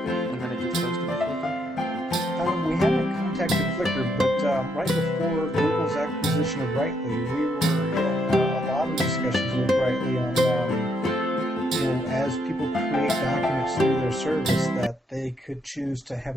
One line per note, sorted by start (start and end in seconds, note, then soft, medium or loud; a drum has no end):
0.00 2.76 A3 medium
0.00 2.43 C5 loud
0.06 0.25 F3 medium
0.06 0.25 A3 medium
0.06 0.25 C4 medium
0.06 2.77 F4 medium
0.06 0.24 F4 medium
0.06 0.23 C5 medium
0.06 2.78 C5 medium
0.24 0.39 C4 soft
0.24 0.39 F4 medium
0.24 0.40 C5 soft
0.39 0.59 A3 medium
0.39 0.59 C4 medium
0.39 0.58 F4 medium
0.39 0.57 C5 medium
0.58 0.72 C4 medium
0.58 0.73 F4 medium
0.58 0.73 C5 medium
0.73 1.08 F3 medium
0.73 1.06 A3 medium
0.73 1.06 C4 medium
0.73 1.07 F4 medium
0.73 1.08 C5 loud
0.73 tambourine medium
1.07 1.27 A3 medium
1.07 1.27 C4 medium
1.07 1.26 F4 medium
1.07 1.24 C5 medium
1.07 1.19 D5 medium
1.21 1.42 E5 medium
1.26 1.76 C4 soft
1.26 1.76 F4 medium
1.26 1.77 C5 medium
1.43 1.75 F5 medium
1.76 1.96 A3 medium
1.76 1.95 C4 medium
1.76 1.94 F4 medium
1.76 1.93 C5 medium
1.76 2.10 G5 medium
1.94 2.10 C4 soft
1.94 2.10 F4 medium
1.94 2.10 C5 medium
2.10 2.46 F3 loud
2.10 2.43 A3 medium
2.10 2.44 C4 medium
2.10 2.44 F4 medium
2.10 2.45 C5 loud
2.10 2.44 A5 medium
2.10 tambourine medium
2.44 2.64 A3 medium
2.44 2.64 C4 medium
2.44 2.63 F4 medium
2.44 2.62 C5 medium
2.44 2.78 C6 medium
2.63 2.79 C4 soft
2.63 2.80 F4 soft
2.63 2.79 C5 medium
2.79 2.99 C3 medium
2.79 2.99 E3 medium
2.79 5.51 G3 medium
2.79 2.99 G3 medium
2.79 2.98 C4 medium
2.79 5.52 C4 medium
2.79 2.97 E4 medium
2.79 5.51 E4 medium
2.79 3.52 G4 loud
2.79 2.97 C5 medium
2.98 3.13 G3 soft
2.98 3.13 C4 soft
2.98 3.14 E4 soft
2.98 3.14 C5 soft
3.14 3.33 G3 medium
3.14 3.33 C4 medium
3.14 3.33 E4 medium
3.14 3.32 C5 medium
3.33 3.48 G3 soft
3.33 3.48 C4 soft
3.33 3.48 E4 soft
3.33 3.49 C5 medium
3.48 3.68 C3 medium
3.48 3.68 E3 medium
3.48 3.67 G3 medium
3.48 3.67 C4 medium
3.48 3.66 E4 medium
3.48 3.66 C5 medium
3.48 3.85 E5 loud
3.48 tambourine medium
3.67 3.82 G3 soft
3.67 3.83 C4 soft
3.67 3.83 E4 soft
3.67 3.83 C5 medium
3.83 4.02 G3 medium
3.83 4.02 C4 medium
3.83 4.01 E4 medium
3.83 4.01 C5 medium
3.83 4.20 D5 loud
4.02 4.37 G3 soft
4.02 4.36 C4 soft
4.02 4.35 E4 medium
4.02 4.35 C5 soft
4.20 4.89 C5 loud
4.36 4.49 G3 soft
4.36 4.50 C4 soft
4.36 4.51 E4 soft
4.36 4.51 C5 medium
4.51 4.84 G3 medium
4.51 4.84 C4 medium
4.51 4.85 E4 medium
4.51 4.87 C5 medium
4.85 5.20 C3 medium
4.85 5.20 E3 medium
4.85 5.18 G3 medium
4.85 5.19 C4 medium
4.85 5.20 E4 medium
4.85 tambourine medium
4.89 5.59 B4 medium
5.20 5.53 G3 medium
5.20 5.53 C4 medium
5.20 5.54 E4 medium
5.53 5.89 A2 medium
5.53 5.89 E3 medium
5.53 5.87 A3 medium
5.53 7.91 A3 medium
5.53 5.88 C4 medium
5.53 7.92 C4 medium
5.53 5.88 A4 medium
5.53 5.89 B4 medium
5.58 6.90 A4 medium
5.58 7.92 B4 medium
5.88 6.08 A3 medium
5.88 6.07 C4 medium
5.88 6.06 A4 medium
5.88 6.06 B4 medium
6.07 6.22 A3 soft
6.07 6.22 C4 soft
6.07 6.22 A4 medium
6.07 6.22 B4 medium
6.22 6.42 A2 medium
6.22 6.42 E3 medium
6.22 6.42 A3 medium
6.22 6.41 C4 medium
6.22 6.41 A4 medium
6.22 6.40 B4 medium
6.22 tambourine medium
6.41 6.55 A3 soft
6.41 6.56 C4 medium
6.41 6.57 A4 medium
6.41 6.57 B4 medium
6.56 6.76 A3 medium
6.56 6.75 C4 medium
6.56 6.74 A4 medium
6.56 6.74 B4 medium
6.75 7.10 A3 medium
6.75 7.09 C4 medium
6.75 7.09 A4 medium
6.75 7.08 B4 medium
7.09 7.24 A3 soft
7.09 7.25 C4 medium
7.09 7.25 A4 soft
7.09 7.26 B4 medium
7.25 7.60 A3 medium
7.25 7.60 C4 medium
7.25 7.61 A4 medium
7.25 7.60 B4 medium
7.61 7.95 A2 medium
7.61 7.95 E3 medium
7.61 7.94 A3 loud
7.61 7.94 C4 loud
7.61 7.95 A4 loud
7.61 7.96 B4 medium
7.61 tambourine medium
7.92 10.64 G3 medium
7.92 8.28 G3 medium
7.92 8.28 C4 medium
7.92 10.65 E4 medium
7.92 8.29 E4 medium
7.96 8.29 C5 medium
7.96 10.66 C5 loud
8.29 8.63 C3 medium
8.29 8.63 E3 medium
8.29 8.61 G3 medium
8.29 8.62 C4 medium
8.29 8.62 E4 medium
8.29 8.63 C5 medium
8.33 8.96 G4 loud
8.62 8.82 G3 medium
8.62 8.82 C4 medium
8.62 8.81 E4 medium
8.62 8.81 C5 medium
8.82 8.96 G3 soft
8.82 8.97 C4 medium
8.82 8.97 E4 medium
8.82 8.97 C5 medium
8.97 9.16 C3 medium
8.97 9.17 E3 medium
8.97 9.17 G3 medium
8.97 9.16 C4 medium
8.97 9.15 E4 medium
8.97 9.15 C5 medium
8.97 9.34 E5 loud
8.97 tambourine medium
9.16 9.29 G3 soft
9.16 9.30 C4 medium
9.16 9.31 E4 soft
9.16 9.31 C5 medium
9.31 9.50 G3 medium
9.31 9.50 C4 medium
9.31 9.49 E4 medium
9.31 9.49 C5 medium
9.31 9.65 D5 loud
9.50 9.85 G3 soft
9.50 9.85 C4 soft
9.50 9.84 E4 soft
9.50 9.84 C5 medium
9.69 10.36 C5 loud
9.85 9.99 G3 soft
9.85 9.99 C4 medium
9.85 10.00 E4 soft
9.85 10.00 C5 medium
10.00 10.34 G3 medium
10.00 10.34 C4 medium
10.00 10.34 E4 medium
10.00 10.35 C5 medium
10.34 10.69 C3 medium
10.34 10.69 E3 medium
10.34 10.68 G3 medium
10.34 10.68 C4 medium
10.34 10.69 E4 medium
10.34 10.69 C5 medium
10.34 11.01 C5 medium
10.34 tambourine medium
10.68 11.03 G3 medium
10.68 11.03 C4 medium
10.68 11.04 E4 soft
10.68 11.04 E4 medium
10.68 11.04 A4 medium
10.68 11.04 C5 medium
11.02 11.38 F3 medium
11.02 13.73 A3 medium
11.02 11.36 A3 medium
11.02 11.37 C4 medium
11.02 13.74 F4 medium
11.02 11.37 F4 medium
11.02 11.38 A4 medium
11.02 12.37 A4 medium
11.02 12.73 C5 medium
11.37 11.56 A3 medium
11.37 11.57 C4 medium
11.37 11.57 F4 medium
11.37 11.55 A4 medium
11.56 11.71 C4 medium
11.56 11.71 F4 medium
11.56 11.72 A4 medium
11.71 11.91 F3 medium
11.71 11.91 A3 medium
11.71 11.91 C4 medium
11.71 11.91 F4 medium
11.71 11.89 A4 medium
11.71 tambourine medium
11.90 12.06 C4 soft
11.90 12.06 F4 medium
11.90 12.06 A4 medium
12.06 12.25 A3 medium
12.06 12.26 C4 medium
12.06 12.25 F4 medium
12.06 12.24 A4 medium
12.25 12.60 C4 medium
12.25 12.59 F4 medium
12.25 12.58 A4 medium
12.59 12.74 C4 medium
12.59 12.74 F4 soft
12.59 12.75 A4 medium
12.74 13.07 A3 medium
12.74 13.07 C4 medium
12.74 13.08 F4 medium
12.74 13.08 A4 medium
12.74 12.92 F5 medium
12.94 13.09 A4 medium
12.94 13.08 C5 medium
12.94 13.08 G5 medium
13.08 13.43 F3 medium
13.08 13.41 A3 loud
13.08 13.42 C4 medium
13.08 13.42 F4 medium
13.08 13.42 A4 medium
13.08 13.27 C5 medium
13.08 13.27 E5 medium
13.08 13.26 F5 medium
13.08 tambourine medium
13.27 13.43 D5 medium
13.27 13.42 F5 medium
13.42 13.77 A3 medium
13.42 13.76 C4 medium
13.42 13.77 F4 medium
13.42 13.77 A4 medium
13.42 13.62 E5 medium
13.42 13.61 G5 medium
13.42 13.60 A5 medium
13.62 13.95 F5 medium
13.62 13.95 A5 medium
13.75 13.96 C3 medium
13.75 13.96 E3 medium
13.75 14.87 G3 medium
13.75 13.95 G3 medium
13.75 13.94 C4 medium
13.75 13.94 E4 medium
13.75 14.87 E4 medium
13.75 13.93 C5 medium
13.79 14.50 G4 loud
13.79 14.87 C5 medium
13.94 14.08 G3 soft
13.94 14.08 C4 soft
13.94 14.09 E4 soft
13.94 14.10 C5 soft
14.09 14.30 G3 medium
14.09 14.29 C4 medium
14.09 14.28 E4 medium
14.09 14.27 C5 medium
14.29 14.44 G3 soft
14.29 14.44 C4 soft
14.29 14.44 E4 medium
14.29 14.44 C5 medium
14.45 14.64 C3 medium
14.45 14.64 E3 medium
14.45 14.63 G3 medium
14.45 14.63 C4 medium
14.45 14.62 E4 medium
14.45 14.62 C5 medium
14.45 tambourine medium
14.49 14.83 E5 medium
14.63 14.77 G3 soft
14.63 14.77 C4 soft
14.63 14.78 E4 soft
14.63 14.79 C5 medium
14.78 14.87 G3 medium
14.78 14.87 C4 medium
14.78 14.87 E4 medium
14.78 14.87 C5 medium
14.83 14.87 D5 medium